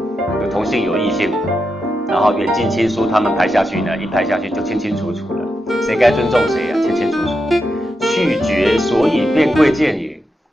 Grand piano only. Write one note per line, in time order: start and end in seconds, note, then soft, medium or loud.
0.00 0.16 A3 soft
0.00 0.17 A#3 soft
0.00 0.17 C4 soft
0.00 0.17 F4 soft
0.00 0.17 G4 medium
0.18 0.30 F4 medium
0.18 0.29 C5 medium
0.18 0.29 D5 medium
0.18 0.29 F5 medium
0.27 0.61 C2 medium
0.32 0.64 D4 medium
0.32 0.90 G4 medium
0.32 0.90 A#4 medium
0.32 0.90 D5 medium
0.65 0.92 A#3 medium
0.65 0.93 C4 soft
0.65 0.93 D4 soft
0.65 0.92 D#4 soft
0.65 0.93 F4 medium
0.93 1.04 D#4 medium
0.93 1.41 A#4 medium
0.93 1.41 C5 medium
0.93 1.40 D#5 medium
1.06 1.32 A#3 medium
1.06 1.32 C4 soft
1.06 1.32 D4 soft
1.06 1.32 D#4 soft
1.06 1.32 F4 medium
1.33 1.44 A4 medium
1.33 1.44 A5 medium
1.43 1.76 G1 medium
1.47 1.82 F4 medium
1.47 2.05 C5 medium
1.47 2.05 D5 medium
1.47 2.05 F5 medium
1.82 2.08 A#3 medium
1.82 2.09 C4 medium
1.82 2.09 D4 soft
1.82 2.09 D#4 medium
1.82 2.09 F4 medium
2.09 2.56 G4 medium
2.09 2.56 D5 medium
2.09 2.56 D#5 medium
2.09 2.47 G5 medium
2.19 2.46 A#3 medium
2.19 2.47 C4 soft
2.19 2.47 D4 soft
2.19 2.47 D#4 soft
2.19 2.47 F4 medium
2.47 2.59 A#4 medium
2.47 2.60 F5 medium
2.47 2.60 G5 medium
2.47 2.59 A#5 loud
2.59 2.92 G1 medium
2.59 3.21 G4 soft
2.59 3.20 D5 soft
2.59 3.20 D#5 soft
2.59 3.21 G5 medium
2.98 3.24 A#3 medium
2.98 3.24 C4 medium
2.98 3.24 D4 medium
2.98 3.24 D#4 soft
2.98 3.24 F4 medium
3.24 3.72 A#4 medium
3.24 3.72 F5 medium
3.24 3.72 G5 medium
3.24 3.72 A#5 medium
3.36 3.62 A#3 soft
3.36 3.63 C4 soft
3.36 3.63 D4 soft
3.36 3.63 D#4 soft
3.36 3.63 F4 medium
3.74 4.08 G1 medium
3.74 4.08 G2 medium
4.12 4.39 A#3 medium
4.12 4.39 C4 medium
4.12 4.40 D4 medium
4.12 4.40 D#4 soft
4.12 4.40 F4 medium
4.51 4.78 A#3 soft
4.51 4.78 C4 soft
4.51 4.78 D4 soft
4.51 4.78 D#4 soft
4.51 4.78 F4 medium
4.91 5.24 G2 medium
4.91 5.24 G3 medium
5.29 5.56 A3 medium
5.29 5.56 A#3 soft
5.29 5.56 C4 soft
5.29 5.56 F4 soft
5.29 5.56 G4 medium
5.66 5.94 A3 soft
5.66 5.94 A#3 soft
5.66 5.94 C4 soft
5.66 5.94 F4 soft
5.66 5.94 G4 medium
6.05 6.39 D2 medium
6.05 6.39 D3 medium
6.46 6.72 A3 soft
6.46 6.72 A#3 soft
6.46 6.72 C4 soft
6.46 6.72 F4 soft
6.46 6.72 G4 medium
6.84 7.10 A3 soft
6.84 7.10 A#3 soft
6.84 7.10 C4 soft
6.84 7.10 F4 soft
6.84 7.11 G4 medium
7.23 7.56 D2 medium
7.61 7.88 A3 medium
7.61 7.88 A#3 soft
7.61 7.88 C4 soft
7.61 7.88 F4 soft
7.61 7.88 G4 medium
8.00 8.26 A3 soft
8.00 8.26 A#3 soft
8.00 8.26 C4 soft
8.00 8.27 F4 soft
8.00 8.27 G4 medium
8.40 8.72 D2 medium
8.76 9.03 A3 medium
8.76 9.03 A#3 soft
8.76 9.03 C4 soft
8.76 9.03 F4 soft
8.76 9.03 G4 medium
9.14 9.41 A3 soft
9.14 9.41 A#3 soft
9.14 9.41 C4 soft
9.14 9.41 F4 soft
9.14 9.41 G4 medium
9.53 9.86 C2 medium